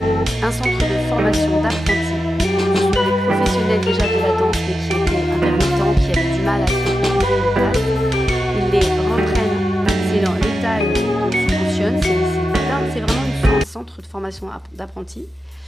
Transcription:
Already playing: F#1 E3 A3 C4 A4
0.26 A#1, kick, hi-hat pedal, ride
0.63 F#4, ride
0.80 B1 D#4, kick, ride
1.18 G3 A3 D#4
1.33 D#2, kick, hi-hat pedal, ride
1.70 snare, ride
1.86 E2 E4, kick, ride
2.40 F#2, kick, hi-hat pedal, ride
2.45 G4
2.57 snare
2.75 snare
2.93 G2 B4, kick, ride
3.30 E3 A3 D4 G4
3.46 F#2, kick, hi-hat pedal, ride
3.82 ride
3.87 A#4
3.99 F2, kick, ride
4.04 A4
4.53 E2, kick, hi-hat pedal, ride
4.90 G4, ride
5.06 D#2 F4, kick, ride
5.42 F3 B3 D#4
5.60 C#2, kick, snare, hi-hat pedal, ride
5.97 kick, ride
6.14 C2 E4, kick, ride
6.67 B1 G4, kick, hi-hat pedal, ride
6.85 snare
7.03 snare, ride
7.20 G1 B4, kick, ride
7.56 G3 B3 E4
7.74 C2 A4, kick, hi-hat pedal, ride
8.12 G4, ride
8.28 B1 F#4, kick, ride
8.81 D#2, kick, hi-hat pedal, ride
9.18 G3 A3 D#4
9.34 G2, kick, ride
9.86 F#2 G3 A3 D#4, kick, hi-hat pedal, ride
10.26 ride
10.41 G#2 F#3 C#4, kick, ride
10.58 F#2
10.77 D#2 G#4
10.95 A#2, kick, hi-hat pedal, ride
11.32 F#4, ride
11.48 F#2, kick, ride
11.52 D#4
12.01 E2 F#4, kick, hi-hat pedal, ride
12.54 D#2 D#3 A3 C#4 F#4, kick, ride
13.08 C#2, kick, snare, hi-hat pedal, ride
13.43 F#3 A3 C4 G#4, kick, ride
13.61 D#2, ride

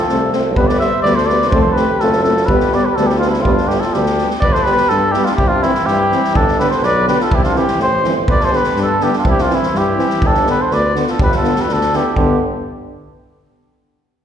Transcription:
Already playing: A4
0.00 F4
0.08 C2 A3 C4, snare
0.32 A3 C4, snare
0.56 G1 G3 B3 G4 B4, kick
0.67 B4 D5, snare
0.79 G3 B3 C5 E5, snare
1.02 D2 G3 B3 D5, snare
1.07 B4
1.15 A4 C5, snare
1.26 G3 B3 B4 D5, snare
1.42 snare
1.50 F1 A3 C4 A4 C5, kick
1.61 C5
1.65 A4
1.73 C4 B4, snare
1.77 A3 G4
2.00 F#1 A3 C4 F4 A4, snare
2.12 snare
2.23 A3 C4 F4 A4, snare
2.37 snare
2.46 G1 G3 B3 B4, kick
2.51 G4
2.60 snare
2.72 G3 B3 B4 D5, snare
2.85 G4 B4
2.96 D2 G3 B3 D4 A4, snare
3.07 G4, snare
3.12 E4
3.19 G3 B3 F4, snare
3.26 D4
3.30 E4, snare
3.38 C4 F4
3.45 G1 G3 B3, kick
3.50 D4
3.58 snare
3.68 G3 B3 G4, snare
3.74 E4
3.80 A4, snare
3.86 F4
3.93 D2 G3 B3 G4, snare
3.98 D4
4.06 snare
4.18 G3 B3, snare
4.31 snare
4.40 G1 B4 D5, kick
4.52 A4 C5, snare
4.63 G4 B4, snare
4.67 G3 B3
4.77 snare
4.89 G2 D4 A4, snare
5.12 G3 B3 E4 G4, snare
5.25 D4 F4, snare
5.35 E4 G4, kick
5.40 C2
5.48 D4 F4
5.62 E3 C4 E4, snare
5.75 snare
5.86 G2 E4 G4, snare
6.12 E3 C4, snare
6.24 snare
6.35 G1 D4 A4, kick
6.48 snare
6.59 D3 B3 G4 B4, snare
6.70 A4 C5, snare
6.82 B1 B4 D5, snare
7.06 D3 B3 G4 B4, snare
7.20 F4 A4, snare
7.31 C2 E4 G4, kick
7.43 D4 F4, snare
7.55 E3 C4 E4 G4, snare
7.68 snare
7.79 A1 G4 C5, snare
8.03 G1 E3 C4, snare
8.28 G1 B4 D5, kick
8.40 A4, snare
8.45 C5
8.51 D3 B3 G4, snare
8.56 B4
8.64 snare
8.76 G2 D4, snare
8.82 A4
9.00 D3 B3 E4 G4, snare
9.13 D4, snare
9.18 F4
9.25 C2 E4, kick
9.29 G4
9.38 D4 F4, snare
9.49 E3 C4, snare
9.53 C4 E4
9.63 snare
9.74 G2 E4 G4, snare
9.97 E3 C4, snare
10.10 snare
10.22 G1, kick
10.26 D4 A4
10.34 snare
10.44 D3 B3, snare
10.49 G4 B4
10.60 A4 C5
10.71 D2 B4 D5, snare
10.94 D3 B3, snare
11.07 F4 A4, snare
11.19 G1 G4 B4, kick
11.32 F4, snare
11.37 A4
11.42 D3 B3, snare
11.56 G4, snare
11.62 B4
11.68 D2 D4, snare
11.73 A4
11.81 snare
11.92 D3 B3 E4, snare
11.96 G4
12.15 G1 D3 B3 D4 G4, kick

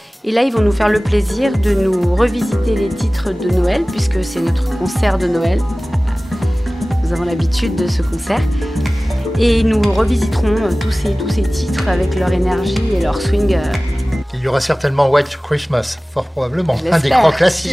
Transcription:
0.56 A3 C4 E4 G4 B4, kick, muted conga, shaker
0.71 shaker
0.81 E4, shaker
0.94 muted conga, high conga, low conga, shaker
1.05 E3, kick, shaker
1.20 shaker
1.30 A4, muted conga, high conga, shaker
1.44 A3 C4 E4 G4 B4, shaker
1.54 E4, kick, high conga, shaker
1.68 A3, shaker
1.78 muted conga, high conga, shaker
1.93 G3, shaker
2.03 kick, shaker
2.17 D4, muted conga, shaker
2.28 shaker
2.41 C4, high conga, low conga, shaker
2.51 A3 C4 E4 G4 B4, kick, muted conga, shaker
2.67 shaker
2.76 E4, shaker
2.91 muted conga, high conga, low conga, shaker
3.00 E3, kick, shaker
3.15 shaker
3.25 A4, muted conga, shaker
3.39 A3 C4 E4 G4 B4, shaker
3.49 E4, kick, high conga, low conga, shaker
3.64 A3, shaker
3.74 muted conga, shaker
3.88 G3, high conga, low conga, shaker
3.98 A3 C4 E4 G4 B4, kick, shaker
4.12 D4, muted conga, shaker
4.23 shaker
4.37 C4, shaker
4.47 E3 B3 D4 E4 G4 B4, kick, muted conga, shaker
4.62 shaker
4.71 B3, shaker
4.85 muted conga, high conga, low conga, shaker
4.96 B2, kick, shaker
5.10 shaker
5.20 E4, muted conga, high conga, shaker
5.34 B3 D4 E4 G4 B4, shaker
5.44 B3, kick, high conga, shaker
5.59 E3, shaker
5.69 muted conga, high conga, shaker
5.83 D3, shaker
5.93 kick, shaker
6.07 A3, muted conga, shaker
6.18 shaker
6.31 G3, high conga, low conga, shaker
6.41 E3 B3 D4 E4 G4 B4, kick, muted conga, shaker
6.57 shaker
6.66 B3, shaker
6.81 muted conga, high conga, low conga, shaker
6.91 B2, kick, shaker
7.06 shaker
7.15 E4, muted conga, high conga, shaker
7.30 B3 D4 E4 G4 B4, shaker
7.39 B3, kick, high conga, low conga, shaker
7.54 E3, shaker
7.64 B3 D4 E4 G4 B4, muted conga, shaker
7.78 D3, high conga, low conga, shaker
7.88 kick, low conga, shaker
8.02 A3, muted conga, shaker
8.13 shaker
8.27 G3, shaker
8.37 D2 C4 D4 E4 F4 A4, kick, muted conga, shaker
8.51 shaker
8.62 A4, shaker
8.75 D2, muted conga, high conga, low conga, shaker
8.86 A3, finger snap, kick, shaker
9.00 shaker
9.10 C2 D5, muted conga, high conga, shaker
9.25 C4 D4 E4 F4 A4, shaker
9.34 A4, kick, high conga, shaker
9.49 D2 D4, shaker
9.59 muted conga, high conga, shaker
9.73 D2 C4, shaker
9.83 finger snap, kick, shaker
9.97 D2 G4, muted conga, shaker
10.08 shaker
10.22 F4, high conga, low conga, shaker
10.32 D2 C4 D4 E4 F4 A4, kick, muted conga, shaker
10.47 shaker
10.57 A4, shaker
10.71 D2, muted conga, high conga, low conga, shaker
10.81 A3, finger snap, kick, shaker
10.96 shaker
11.05 C2 D5, muted conga, shaker
11.19 C4 D4 E4 F4 A4, shaker
11.30 A4, kick, high conga, low conga, shaker
11.44 D2 D4, shaker
11.54 muted conga, shaker
11.68 D2 C4, high conga, low conga, shaker
11.78 C4 D4 E4 F4 A4, finger snap, kick, shaker
11.92 D2 G4, muted conga, shaker
12.03 shaker
12.17 F4, shaker
12.27 C2 C4 D4 E4 G4 B4, kick, muted conga, shaker
12.42 shaker
12.52 G4, shaker
12.65 C2, muted conga, high conga, low conga, shaker
12.76 G3, finger snap, kick, shaker
12.91 shaker
13.01 G1 C5, muted conga, high conga, shaker
13.15 C4 D4 E4 G4 B4, shaker
13.25 G4, kick, high conga, shaker
13.39 C2 C4, shaker
13.48 muted conga, high conga, shaker
13.64 C2 B3, shaker
13.74 finger snap, kick, shaker
13.88 C2 E4, muted conga, shaker
13.99 shaker
14.12 E4, high conga, low conga, shaker

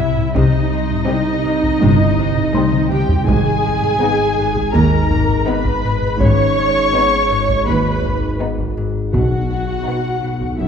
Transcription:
Already playing: C2 G3 C4 E4 E5
0.00 C3
0.17 taiko low-mid
0.35 C2 C3 D#4 D#5, taiko
0.73 C4
0.90 taiko low-mid
1.08 C3 G3 C4
1.45 C3
1.63 taiko
1.82 G1 G2 C3
2.18 C3, taiko
2.36 taiko low-mid
2.54 C3 G3 C4 C6, taiko high
2.72 taiko mid
2.91 C3 G4 G5, taiko mid
3.09 taiko low
3.28 G#1 G#2 G#4 G#5, taiko
3.65 G#3
3.83 taiko low-mid
4.01 G#2 B3 D#4
4.39 G#2
4.55 taiko
4.74 D#2 G#2 A#4 A#5
5.11 G#2, taiko
5.29 taiko low-mid
5.48 G#2 B3 D#4 B4 B5
5.65 taiko
5.84 G#2, taiko low-mid
6.02 taiko low-mid
6.20 G#1 G#2 C#4 C#5 C#6, taiko
6.57 G#3
6.94 G#2 B3 D#4
7.31 G#2
7.49 taiko
7.67 D#2 G#2 B4 B5
8.04 G#2, taiko
8.40 G#2 B3 D#4
8.58 taiko
8.77 G#2
9.13 B1 B2 F#4 F#5, taiko
9.50 B3
9.87 B2 B3 D#4
10.23 B2
10.41 taiko
10.59 F#1 F#2 B2 E3 E5

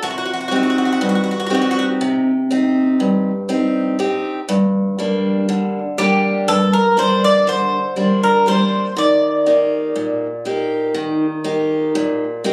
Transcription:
0.02 C3 F#4
0.10 F#4
0.18 F#4
0.26 F#4
0.33 F#4
0.41 F#4
0.48 C4 D#4 F#4
0.52 F#4 G4
0.63 F#4
0.70 F#4
0.78 F#4
0.85 F#4
0.93 F#4
1.01 G2 F#4
1.09 F#4
1.15 F#4
1.24 F#4
1.31 F#4
1.40 F#4
1.46 C4 F#4
1.51 D#4 F#4 G4
1.62 F#4
1.71 F#4
1.79 F#4
2.01 C3
2.51 C4 D#4 G4
3.00 G2
3.49 C4 D#4 G4
3.99 C4 D#4 G4
4.49 G2
4.99 G3 A#3 D4
5.49 D3
5.98 G3 A#3 D4 G4
6.48 G2 A4
6.73 A#4
6.97 G3 A#3 D4 C5
7.24 D5
7.47 D3 C5
7.96 G3 A#3 D4
8.23 A#4
8.46 G3 A#3 D4 C5
8.96 D#3 D5
9.46 A#3 D#4 G4
9.96 A#2
10.45 A#3 D#4 G4
10.94 D#3
11.44 A#3 D#4 G4
11.95 A#2
12.44 A#3 D#4 G4

